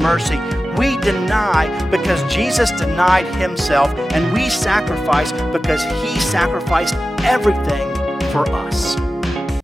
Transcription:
Already playing: analog synth pad A#2 C#3 F#3 C#4 F#4, synth keys A#3 C#4 F#4
0.00 analog synth bass A#1, analog polysynth A#4, snare, closed hi-hat
0.13 analog synth bass A#2, analog polysynth G#4
0.25 analog synth bass A#1, synth keys A#3 C#4 F#4, analog polysynth A#4, kick, closed hi-hat
0.51 analog synth bass A#1, kick, closed hi-hat
0.64 synth keys A#3 C#4 F#4
0.77 analog synth bass A#1, analog polysynth C#5, kick, closed hi-hat
1.02 analog synth bass A#1, analog polysynth A#4, snare, closed hi-hat
1.15 synth keys A#3 C#4 F#4
1.28 analog synth bass A#1, kick, open hi-hat
1.54 analog synth bass C#2, analog synth pad G#2 C#3 F3 F4, synth keys G#3 C#4 F4, analog polysynth G#4, kick, closed hi-hat
1.80 analog synth bass C#2, closed hi-hat
1.92 synth keys G#3 C#4 D#4, analog polysynth B4
2.05 analog synth bass C#2, analog polysynth C#5, snare, closed hi-hat
2.18 analog synth bass C#3
2.31 analog synth bass C#2, synth keys G#3 C#4 F4, closed hi-hat
2.44 analog polysynth D#5
2.56 analog synth bass C#2, analog polysynth F5, kick, closed hi-hat
2.69 synth keys G#3 C#4 G#4
2.82 analog synth bass C#2, analog polysynth C#5, kick, closed hi-hat
3.08 analog synth bass C#2, analog polysynth A#4, snare, closed hi-hat
3.21 synth keys G#3 C#4 F4
3.33 analog synth bass C#2, closed hi-hat
3.59 analog synth bass B1, analog synth pad B2 D#3 F#3 D#4 F#4, synth keys B3 D#4 F#4, analog polysynth G#4, kick, closed hi-hat
3.84 analog synth bass B1, closed hi-hat
3.97 synth keys B3 D#4 F#4, analog polysynth B4
4.10 analog synth bass B1, analog polysynth D#5, snare, closed hi-hat
4.23 analog synth bass B2
4.36 analog synth bass B1, synth keys B3 D#4 F#4, kick, closed hi-hat
4.49 analog polysynth F5
4.62 analog synth bass B1, analog polysynth D#5, kick, closed hi-hat
4.74 synth keys B3 D#4 F#4
4.87 analog synth bass B1, analog polysynth B4, kick, closed hi-hat
5.13 analog synth bass B1, analog polysynth B4, snare, closed hi-hat
5.26 synth keys B3 D#4 F#4
5.38 analog synth bass B1, closed hi-hat
5.64 analog synth bass G#1, analog synth pad G#3 D#4 G#4, synth keys B3 D#4 G#4, analog polysynth F5, kick, closed hi-hat
5.90 analog synth bass G#1, analog polysynth B4, closed hi-hat
6.03 synth keys B3 D#4 G#4
6.15 analog synth bass G#1, analog polysynth B4, snare, closed hi-hat
6.28 analog synth bass G#2
6.41 analog synth bass G#1, synth keys B3 D#4 G#4, closed hi-hat
6.67 analog synth bass G#1, analog polysynth F5, kick, closed hi-hat
6.80 synth keys B3 D#4 G#4
6.92 analog synth bass G#1, analog polysynth G#4, kick, closed hi-hat
7.18 analog synth bass G#1, analog polysynth G#4, snare, closed hi-hat
7.31 synth keys B3 D#4 G#4
7.44 analog synth bass C#2, analog synth pad C#3 F3 F4, synth keys C#4 F4 G#4, closed hi-hat
7.69 analog polysynth C#5, kick, closed hi-hat
7.95 analog synth bass C#2, closed hi-hat
8.08 synth keys C#4 F4 G#4
8.21 analog synth bass C#2, snare, closed hi-hat
8.33 analog synth bass C#3
8.46 analog synth bass C#2, synth keys C#4 F4 G#4, analog polysynth A#4, kick, closed hi-hat
8.72 analog synth bass C#2, analog polysynth F4, kick, closed hi-hat
8.85 synth keys C#4 F4 G#4
8.97 analog synth bass C#2, kick, closed hi-hat
9.23 analog synth bass C#2, snare, closed hi-hat
9.36 synth keys C#4 F4 G#4
9.49 analog synth bass C#2, kick, open hi-hat

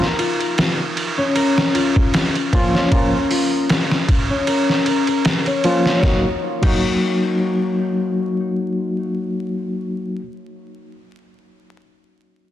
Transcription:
Already playing: harp D#4 F#4 A#4
0.02 snare
0.19 harp F4, ride
0.40 ride
0.58 snare, ride
0.97 ride
1.18 harp C#4
1.35 harp A#4, ride
1.58 snare
1.74 harp F4, ride
1.96 kick
2.14 snare, ride
2.35 ride
2.53 tine electric piano F3 A#3 C#4 F4, kick, ride
2.74 harp C#4, snare
2.91 tine electric piano F3 A#3 C#4 F4, harp A#4, kick, ride
3.30 harp F4, open hi-hat
3.69 snare, ride
3.91 snare
4.08 kick, ride
4.30 harp C#4
4.47 harp A#4, ride
4.70 snare
4.86 harp A#4, ride
5.07 harp A#4, ride
5.25 snare, ride
5.46 harp C#5, ride
5.64 tine electric piano F3 A#3 C#4 F4, ride
5.86 harp C#5, snare
6.02 tine electric piano F#3 A#3 D#4, harp D#4, kick, snare
6.07 tine electric piano F#4
6.62 tine electric piano F#3 A#3 D#4, harp D#4, kick, crash
6.66 tine electric piano F#4

